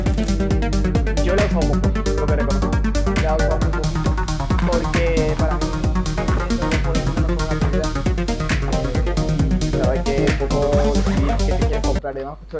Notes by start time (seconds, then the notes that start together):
0.06 G3, kick, closed hi-hat
0.18 A3, closed hi-hat
0.28 G1 G3, open hi-hat
0.40 G1 G3, closed hi-hat
0.50 G3, kick, closed hi-hat
0.62 G1 A#3, closed hi-hat
0.73 G1 G3, open hi-hat
0.84 G1 F#3, closed hi-hat
0.95 A#3, kick, closed hi-hat
1.07 A3, closed hi-hat
1.17 G1 A#3 D4 G4, open hi-hat
1.29 G1 G3, closed hi-hat
1.39 G3, kick, clap, closed hi-hat, mid tom
1.51 F#3, closed hi-hat
1.61 G1 A#3 D4 G4, open hi-hat, mid tom
1.73 G1 F#3, closed hi-hat
1.84 G3, kick, closed hi-hat
1.95 A3, closed hi-hat
2.06 G1 G3 A#3 D4 G4, open hi-hat
2.18 G1 G3, closed hi-hat
2.28 G3, kick, closed hi-hat
2.40 G1 A#3, closed hi-hat
2.50 G1 G3, open hi-hat
2.62 G1 F#3 A#3 D4 G4, closed hi-hat
2.73 A#3, kick, closed hi-hat
2.84 A3, closed hi-hat
2.95 G1 D4, open hi-hat
3.06 G1 G3 A#3 D4 G4, closed hi-hat
3.17 G3, kick, clap, open hi-hat, mid tom
3.29 F#3, closed hi-hat
3.39 G1 A#3 D4 G4, open hi-hat, mid tom
3.51 G1 F#3, closed hi-hat
3.61 D#3, kick, closed hi-hat, ride
3.73 F3, closed hi-hat
3.84 D#1 D#3, open hi-hat, ride
3.95 D#1 D#3, closed hi-hat
4.06 D#3, kick, closed hi-hat, ride
4.17 D#1 F#3, closed hi-hat
4.28 D#1 D#3, open hi-hat, ride
4.40 D#1 C#3, closed hi-hat
4.50 F#3, kick, closed hi-hat, ride
4.62 F3, closed hi-hat
4.72 D#1 F#3 A#3 D#4, open hi-hat, ride
4.84 D#1 D#3, closed hi-hat
4.95 D#3, kick, clap, closed hi-hat, mid tom, ride
5.06 C#3, closed hi-hat
5.17 D#1 F#3 A#3 C4 D#4, open hi-hat, mid tom, ride
5.29 D#1 C#3, closed hi-hat
5.39 D#3, kick, closed hi-hat, ride
5.51 F3, closed hi-hat
5.61 D#1 D#3 F#3 A#3 D#4, open hi-hat, ride
5.73 D#1 D#3, closed hi-hat
5.84 D#3, kick, closed hi-hat, ride
5.95 D#1 F#3, closed hi-hat
6.06 D#1 D#3, open hi-hat, ride
6.18 D#1 C#3 F#3 A#3 D#4, closed hi-hat
6.28 F#3, kick, closed hi-hat, ride
6.40 F3, closed hi-hat
6.50 D#1 A#3, open hi-hat, ride
6.62 D#1 D#3 F#3 A#3 D#4, closed hi-hat
6.73 D#3, kick, clap, open hi-hat, mid tom, ride
6.84 C#3, closed hi-hat
6.95 D#1 F#3 A#3 C4 D#4, open hi-hat, mid tom, ride
7.06 D#1 C#3, closed hi-hat
7.17 D#3, kick, closed hi-hat, ride
7.29 F3, closed hi-hat
7.39 D#1 D#3, open hi-hat, ride
7.51 D#1 D#3, closed hi-hat
7.61 D#3, kick, closed hi-hat, ride
7.73 D#1 F#3, closed hi-hat
7.84 D#1 D#3, open hi-hat, ride
7.95 D#1 C#3, closed hi-hat
8.06 F#3, kick, closed hi-hat, ride
8.18 F3, closed hi-hat
8.28 D#1 F#3 A#3 D#4, open hi-hat, ride
8.40 D#1 D#3, closed hi-hat
8.50 D#3, kick, clap, closed hi-hat, mid tom, ride
8.62 C#3, closed hi-hat
8.72 D#1 F#3 A#3 C4 D#4, open hi-hat, mid tom, ride
8.84 D#1 C#3, closed hi-hat
8.95 D#3, kick, closed hi-hat, ride
9.06 F3, closed hi-hat
9.17 D#1 D#3 F#3 A#3 D#4, open hi-hat, ride
9.29 D#1 D#3, closed hi-hat
9.39 D#3, kick, closed hi-hat, ride
9.51 D#1 F#3, closed hi-hat
9.61 D#1 D#3, open hi-hat, ride
9.73 D#1 C#3 F#3 A#3 D#4, closed hi-hat
9.84 F#3, kick, closed hi-hat, ride
9.95 F3, closed hi-hat
10.06 D#1 A#3, open hi-hat, ride
10.18 D#1 D#3 F#3 A#3 D#4, closed hi-hat
10.28 D#3, kick, clap, open hi-hat, mid tom, ride
10.40 C#3, closed hi-hat
10.50 D#1 F#3 A#3 C4 D#4, open hi-hat, mid tom, ride
10.62 D#1 C#3, closed hi-hat
10.73 G3, kick, closed hi-hat, crash, ride
10.84 A3, closed hi-hat
10.95 G1 G3, open hi-hat, ride
11.06 G1 G3, closed hi-hat
11.17 G3, kick, closed hi-hat, ride
11.29 G1 A#3, closed hi-hat
11.39 G1 G3, open hi-hat, ride
11.51 G1 F#3, closed hi-hat
11.62 A#3, kick, closed hi-hat, ride
11.73 A3, closed hi-hat
11.84 G1 A#3 D4 G4, open hi-hat, ride
11.95 G1 G3, closed hi-hat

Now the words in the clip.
mm, yo la he usado poco, tengo que reconocer. La he usado muy poquito, porque para mí Nintendo y los juegos de Nintendo no son una prioridad. Eh, y claro, hay que un poco decidir qué te quieres comprar y demás, justo